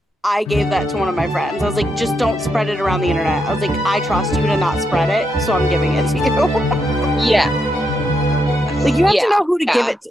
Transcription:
0.45 1.62 D3 soft
0.45 1.79 A3 soft
0.45 1.72 D4 soft
0.52 0.62 D2 soft
0.52 0.63 D3 soft
0.52 1.13 A4 soft
0.52 1.76 D5 soft
0.52 0.93 F#5 soft
0.52 0.93 F#5 medium
0.76 0.85 D2 soft
0.76 0.84 D3 soft
0.96 1.05 D2 soft
0.96 1.05 D3 soft
0.96 1.17 G5 soft
0.96 1.18 G5 soft
1.16 1.26 D2 soft
1.16 1.27 D3 soft
1.16 1.80 F#4 soft
1.16 1.48 A5 medium
1.16 1.49 A5 medium
1.49 1.59 E5 medium
1.49 1.59 E5 soft
1.59 1.68 D2 soft
1.59 1.68 D3 soft
1.59 1.80 F#5 medium
1.59 1.67 F#5 soft
1.64 2.88 D3 soft
1.68 2.92 B3 soft
1.73 3.04 D4 soft
1.77 1.89 D3 medium
1.77 3.04 G4 soft
1.77 3.06 D5 soft
1.77 2.21 G5 medium
1.82 1.90 D2 medium
2.02 2.10 D2 soft
2.02 2.10 D3 soft
2.21 2.31 D2 soft
2.21 2.31 D3 soft
2.21 2.43 E5 medium
2.42 2.51 D2 medium
2.42 2.53 D3 medium
2.42 2.74 D5 medium
2.42 2.74 D5 soft
2.73 2.84 F#5 soft
2.73 2.85 F#5 medium
2.83 2.94 D2 soft
2.83 2.95 D3 soft
2.83 3.05 G5 medium
2.83 3.05 G5 soft
2.89 4.12 D3 soft
2.94 4.27 B3 soft
2.98 4.21 E4 soft
3.03 3.14 D2 medium
3.03 3.14 D3 medium
3.03 4.31 B4 soft
3.03 4.29 B4 medium
3.03 3.46 G#5 medium
3.27 3.35 D2 soft
3.27 3.35 D3 soft
3.47 3.57 D2 soft
3.47 3.56 D3 soft
3.47 3.68 A5 medium
3.68 3.77 D2 medium
3.68 3.76 D3 medium
3.68 4.00 B5 medium
4.00 4.04 F#5 medium
4.00 4.11 F#5 medium
4.09 4.19 D2 soft
4.09 4.19 D3 soft
4.09 4.31 G#5 medium
4.14 5.37 D3 medium
4.18 5.42 A3 soft
4.23 5.53 E4 soft
4.27 5.55 C#5 soft
4.27 4.72 A5 medium
4.31 4.40 D2 medium
4.31 4.40 D3 medium
4.31 4.92 A4 medium
4.31 4.73 A5 medium
4.51 4.59 D2 soft
4.51 4.60 D3 soft
4.72 4.80 D2 soft
4.72 4.80 D3 soft
4.72 4.93 F#5 medium
4.72 4.94 F#5 medium
4.92 5.01 D2 medium
4.92 5.01 D3 medium
4.92 6.17 B4 medium
4.92 5.24 E5 medium
5.23 5.34 G5 medium
5.23 5.35 G5 medium
5.33 5.43 D2 medium
5.33 5.42 D3 soft
5.33 5.55 A5 medium
5.33 5.56 A5 medium
5.39 6.61 D3 medium
5.43 6.75 A3 soft
5.47 6.70 D4 soft
5.52 6.10 D2 medium
5.52 6.10 D3 medium
5.52 6.75 D5 medium
5.52 5.95 F#5 medium
5.56 5.96 F#5 medium
5.97 6.05 G5 medium
6.16 6.72 D2 medium
6.16 6.72 D3 medium
6.16 6.78 A4 medium
6.16 6.48 A5 medium
6.48 6.59 E5 medium
6.48 6.53 E5 medium
6.57 6.79 F#5 medium
6.62 7.87 D3 medium
6.62 6.81 F#5 medium
6.67 7.92 B3 soft
6.71 8.02 D4 soft
6.76 7.34 D2 medium
6.76 7.34 D3 medium
6.76 9.12 B4 medium
6.76 8.05 D5 soft
6.76 7.19 G5 medium
6.83 7.22 G5 medium
7.20 7.41 A5 medium
7.25 7.44 A5 medium
7.39 7.97 D2 medium
7.39 7.97 D3 medium
7.39 7.72 B5 medium
7.44 7.74 B5 medium
7.73 7.83 F#5 medium
7.73 7.84 F#5 medium
7.81 8.04 G5 medium
7.81 8.05 G5 medium
7.88 9.12 D3 medium
7.93 9.12 B3 soft
7.97 9.12 E4 soft
8.02 8.61 D2 medium
8.02 8.61 D3 medium
8.02 9.12 B4 soft
8.02 8.46 G#5 medium
8.07 8.48 G#5 medium
8.46 8.68 F#5 medium
8.67 9.12 D2 medium
8.67 9.12 D3 medium
8.67 9.11 E5 medium

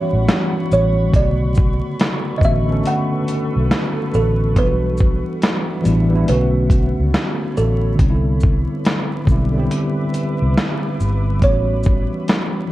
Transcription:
0.00 1.16 E3 medium
0.00 1.10 G3 medium
0.00 1.16 G3 medium
0.00 1.14 B3 medium
0.00 1.16 C#4 medium
0.00 1.15 E4 medium
0.00 1.16 F#4 medium
0.00 0.68 C#5 medium
0.00 1.10 F#5 medium
0.00 4.53 B5 medium
0.00 4.53 C#6 medium
0.13 0.27 A1 medium
0.29 snare loud
0.29 closed hi-hat medium
0.72 1.11 A1 medium
0.72 1.16 C#5 medium
0.72 shaker soft
1.10 1.80 B1 loud
1.10 2.34 D3 medium
1.10 2.34 A3 medium
1.10 2.35 B3 medium
1.10 4.53 A4 medium
1.10 4.53 B4 medium
1.10 kick loud
1.10 closed hi-hat medium
1.15 2.36 C#3 medium
1.15 2.37 F#4 medium
1.15 1.96 D5 medium
1.55 kick loud
1.55 shaker soft
2.00 snare loud
2.00 closed hi-hat medium
2.38 2.81 A1 medium
2.38 2.64 D3 medium
2.38 2.66 A3 medium
2.38 2.43 D#5 medium
2.38 kick medium
2.42 2.67 B3 medium
2.42 2.68 C#4 medium
2.42 2.69 F#4 medium
2.42 2.88 E5 medium
2.42 shaker soft
2.65 4.23 D3 medium
2.65 4.23 A3 medium
2.65 4.24 B3 medium
2.70 4.25 C#4 medium
2.70 4.26 A4 medium
2.85 4.18 F#5 loud
2.85 closed hi-hat medium
3.28 closed hi-hat soft
3.28 shaker soft
3.56 3.70 B1 medium
3.71 snare loud
3.71 closed hi-hat medium
4.14 4.56 A1 loud
4.14 4.58 A4 medium
4.14 shaker soft
4.53 5.23 B1 loud
4.53 5.76 E3 medium
4.53 5.77 G3 medium
4.53 5.78 B3 medium
4.53 kick loud
4.53 closed hi-hat medium
4.58 5.79 D4 medium
4.58 4.66 F4 medium
4.58 6.25 B4 loud
4.66 5.83 F#4 medium
4.97 kick medium
4.97 shaker soft
5.42 snare loud
5.42 closed hi-hat medium
5.82 6.08 E3 medium
5.82 6.09 G3 medium
5.82 6.10 B3 medium
5.82 closed hi-hat soft
5.82 shaker soft
5.86 6.25 A1 medium
5.86 6.11 D4 medium
5.86 6.12 E4 medium
6.09 6.26 E3 medium
6.09 6.27 G3 medium
6.09 6.27 B3 medium
6.14 6.29 D4 medium
6.14 6.30 E4 medium
6.24 6.34 C#3 medium
6.24 7.89 A3 medium
6.24 7.90 B3 medium
6.24 closed hi-hat medium
6.29 6.95 B1 medium
6.29 7.92 D3 medium
6.29 7.91 C#4 medium
6.29 7.92 F#4 medium
6.29 7.53 B4 medium
6.70 kick medium
6.70 closed hi-hat soft
6.70 shaker soft
6.99 7.13 C#2 medium
7.14 snare loud
7.14 closed hi-hat medium
7.57 7.96 A1 medium
7.57 8.01 A4 medium
7.57 shaker soft
7.96 8.66 C2 loud
7.96 9.19 D3 medium
7.96 9.20 G3 medium
7.96 9.21 B3 medium
7.96 11.39 B4 medium
7.96 11.39 E5 medium
7.96 11.39 D6 medium
7.96 kick loud
7.96 closed hi-hat medium
8.00 9.22 C4 medium
8.00 8.09 D#4 medium
8.00 12.72 B5 medium
8.10 9.26 E4 medium
8.40 kick medium
8.40 shaker soft
8.85 snare loud
8.85 closed hi-hat medium
9.25 9.67 B1 medium
9.25 9.51 D3 medium
9.25 9.53 G3 medium
9.25 9.53 B3 medium
9.25 kick medium
9.25 shaker soft
9.30 9.54 C4 medium
9.30 9.55 E4 medium
9.52 11.09 D3 medium
9.52 11.10 G3 medium
9.52 11.11 B3 medium
9.58 11.12 C4 medium
9.58 11.12 G4 medium
9.71 closed hi-hat medium
10.14 closed hi-hat soft
10.14 shaker soft
10.42 10.56 C2 medium
10.57 snare loud
10.57 closed hi-hat medium
11.00 11.39 G1 medium
11.00 shaker soft
11.39 12.09 A1 medium
11.39 12.62 E3 medium
11.39 12.63 G3 medium
11.39 12.64 B3 medium
11.39 12.72 F#5 medium
11.39 12.72 C#6 medium
11.39 kick loud
11.39 closed hi-hat medium
11.44 12.72 G3 medium
11.44 12.65 C#4 medium
11.44 11.53 F4 medium
11.44 12.25 C#5 loud
11.53 12.69 F#4 medium
11.83 kick loud
11.83 shaker soft
12.28 snare loud
12.28 closed hi-hat medium
12.68 12.72 E3 medium

